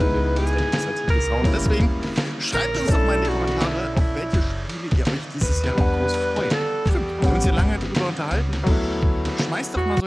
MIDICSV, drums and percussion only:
0, 0, Header, 1, 2, 480
1, 0, Start_track
1, 0, Time_signature, 4, 2, 24, 8
1, 0, Key_signature, 2, "major"
1, 0, Tempo, 722892
1, 6642, End_track
2, 0, Start_track
2, 0, Title_t, "Drums"
2, 0, Note_on_c, 9, 36, 105
2, 1, Note_on_c, 9, 51, 69
2, 65, Note_off_c, 9, 36, 0
2, 67, Note_off_c, 9, 51, 0
2, 242, Note_on_c, 9, 51, 60
2, 308, Note_off_c, 9, 51, 0
2, 388, Note_on_c, 9, 51, 42
2, 398, Note_on_c, 9, 38, 30
2, 455, Note_off_c, 9, 51, 0
2, 464, Note_off_c, 9, 38, 0
2, 480, Note_on_c, 9, 44, 49
2, 480, Note_on_c, 9, 51, 65
2, 487, Note_on_c, 9, 38, 96
2, 547, Note_off_c, 9, 44, 0
2, 547, Note_off_c, 9, 51, 0
2, 554, Note_off_c, 9, 38, 0
2, 716, Note_on_c, 9, 36, 89
2, 722, Note_on_c, 9, 51, 59
2, 782, Note_off_c, 9, 36, 0
2, 788, Note_off_c, 9, 51, 0
2, 958, Note_on_c, 9, 36, 74
2, 963, Note_on_c, 9, 51, 85
2, 1024, Note_off_c, 9, 36, 0
2, 1029, Note_off_c, 9, 51, 0
2, 1101, Note_on_c, 9, 36, 80
2, 1167, Note_off_c, 9, 36, 0
2, 1194, Note_on_c, 9, 36, 97
2, 1199, Note_on_c, 9, 51, 56
2, 1260, Note_off_c, 9, 36, 0
2, 1265, Note_off_c, 9, 51, 0
2, 1347, Note_on_c, 9, 51, 39
2, 1358, Note_on_c, 9, 38, 30
2, 1414, Note_off_c, 9, 51, 0
2, 1424, Note_off_c, 9, 38, 0
2, 1434, Note_on_c, 9, 44, 57
2, 1434, Note_on_c, 9, 51, 67
2, 1445, Note_on_c, 9, 38, 110
2, 1501, Note_off_c, 9, 44, 0
2, 1501, Note_off_c, 9, 51, 0
2, 1511, Note_off_c, 9, 38, 0
2, 1678, Note_on_c, 9, 51, 53
2, 1688, Note_on_c, 9, 38, 34
2, 1744, Note_off_c, 9, 51, 0
2, 1755, Note_off_c, 9, 38, 0
2, 1823, Note_on_c, 9, 38, 30
2, 1823, Note_on_c, 9, 51, 45
2, 1889, Note_off_c, 9, 51, 0
2, 1890, Note_off_c, 9, 38, 0
2, 1914, Note_on_c, 9, 51, 67
2, 1917, Note_on_c, 9, 36, 113
2, 1980, Note_off_c, 9, 51, 0
2, 1984, Note_off_c, 9, 36, 0
2, 2156, Note_on_c, 9, 51, 64
2, 2223, Note_off_c, 9, 51, 0
2, 2307, Note_on_c, 9, 51, 48
2, 2317, Note_on_c, 9, 38, 32
2, 2374, Note_off_c, 9, 51, 0
2, 2383, Note_off_c, 9, 38, 0
2, 2394, Note_on_c, 9, 44, 43
2, 2394, Note_on_c, 9, 51, 68
2, 2401, Note_on_c, 9, 38, 100
2, 2461, Note_off_c, 9, 44, 0
2, 2461, Note_off_c, 9, 51, 0
2, 2468, Note_off_c, 9, 38, 0
2, 2633, Note_on_c, 9, 36, 94
2, 2638, Note_on_c, 9, 51, 64
2, 2700, Note_off_c, 9, 36, 0
2, 2704, Note_off_c, 9, 51, 0
2, 2877, Note_on_c, 9, 36, 86
2, 2881, Note_on_c, 9, 51, 80
2, 2944, Note_off_c, 9, 36, 0
2, 2948, Note_off_c, 9, 51, 0
2, 3117, Note_on_c, 9, 51, 62
2, 3183, Note_off_c, 9, 51, 0
2, 3261, Note_on_c, 9, 51, 43
2, 3265, Note_on_c, 9, 36, 81
2, 3272, Note_on_c, 9, 38, 32
2, 3328, Note_off_c, 9, 51, 0
2, 3332, Note_off_c, 9, 36, 0
2, 3338, Note_off_c, 9, 38, 0
2, 3354, Note_on_c, 9, 44, 57
2, 3354, Note_on_c, 9, 51, 75
2, 3365, Note_on_c, 9, 38, 103
2, 3420, Note_off_c, 9, 44, 0
2, 3420, Note_off_c, 9, 51, 0
2, 3431, Note_off_c, 9, 38, 0
2, 3595, Note_on_c, 9, 36, 84
2, 3597, Note_on_c, 9, 51, 50
2, 3608, Note_on_c, 9, 38, 32
2, 3661, Note_off_c, 9, 36, 0
2, 3664, Note_off_c, 9, 51, 0
2, 3674, Note_off_c, 9, 38, 0
2, 3743, Note_on_c, 9, 38, 28
2, 3743, Note_on_c, 9, 51, 43
2, 3809, Note_off_c, 9, 38, 0
2, 3809, Note_off_c, 9, 51, 0
2, 3836, Note_on_c, 9, 36, 107
2, 3836, Note_on_c, 9, 51, 66
2, 3902, Note_off_c, 9, 36, 0
2, 3903, Note_off_c, 9, 51, 0
2, 4076, Note_on_c, 9, 51, 68
2, 4143, Note_off_c, 9, 51, 0
2, 4225, Note_on_c, 9, 51, 46
2, 4235, Note_on_c, 9, 38, 32
2, 4291, Note_off_c, 9, 51, 0
2, 4301, Note_off_c, 9, 38, 0
2, 4317, Note_on_c, 9, 44, 47
2, 4317, Note_on_c, 9, 51, 64
2, 4324, Note_on_c, 9, 38, 102
2, 4384, Note_off_c, 9, 44, 0
2, 4384, Note_off_c, 9, 51, 0
2, 4391, Note_off_c, 9, 38, 0
2, 4553, Note_on_c, 9, 36, 95
2, 4562, Note_on_c, 9, 51, 60
2, 4619, Note_off_c, 9, 36, 0
2, 4628, Note_off_c, 9, 51, 0
2, 4797, Note_on_c, 9, 36, 90
2, 4805, Note_on_c, 9, 51, 75
2, 4863, Note_off_c, 9, 36, 0
2, 4872, Note_off_c, 9, 51, 0
2, 4941, Note_on_c, 9, 36, 78
2, 5008, Note_off_c, 9, 36, 0
2, 5033, Note_on_c, 9, 36, 103
2, 5040, Note_on_c, 9, 51, 60
2, 5099, Note_off_c, 9, 36, 0
2, 5107, Note_off_c, 9, 51, 0
2, 5185, Note_on_c, 9, 51, 41
2, 5196, Note_on_c, 9, 38, 30
2, 5252, Note_off_c, 9, 51, 0
2, 5262, Note_off_c, 9, 38, 0
2, 5277, Note_on_c, 9, 44, 52
2, 5277, Note_on_c, 9, 51, 79
2, 5288, Note_on_c, 9, 38, 103
2, 5343, Note_off_c, 9, 44, 0
2, 5343, Note_off_c, 9, 51, 0
2, 5354, Note_off_c, 9, 38, 0
2, 5518, Note_on_c, 9, 51, 50
2, 5528, Note_on_c, 9, 38, 31
2, 5584, Note_off_c, 9, 51, 0
2, 5595, Note_off_c, 9, 38, 0
2, 5663, Note_on_c, 9, 38, 28
2, 5663, Note_on_c, 9, 51, 46
2, 5729, Note_off_c, 9, 51, 0
2, 5730, Note_off_c, 9, 38, 0
2, 5754, Note_on_c, 9, 36, 114
2, 5754, Note_on_c, 9, 51, 62
2, 5755, Note_on_c, 9, 49, 84
2, 5821, Note_off_c, 9, 36, 0
2, 5821, Note_off_c, 9, 49, 0
2, 5821, Note_off_c, 9, 51, 0
2, 5993, Note_on_c, 9, 36, 78
2, 6060, Note_off_c, 9, 36, 0
2, 6143, Note_on_c, 9, 51, 63
2, 6153, Note_on_c, 9, 38, 32
2, 6210, Note_off_c, 9, 51, 0
2, 6219, Note_off_c, 9, 38, 0
2, 6231, Note_on_c, 9, 44, 43
2, 6231, Note_on_c, 9, 51, 65
2, 6238, Note_on_c, 9, 38, 86
2, 6298, Note_off_c, 9, 44, 0
2, 6298, Note_off_c, 9, 51, 0
2, 6305, Note_off_c, 9, 38, 0
2, 6620, Note_on_c, 9, 51, 50
2, 6642, Note_off_c, 9, 51, 0
2, 6642, End_track
0, 0, End_of_file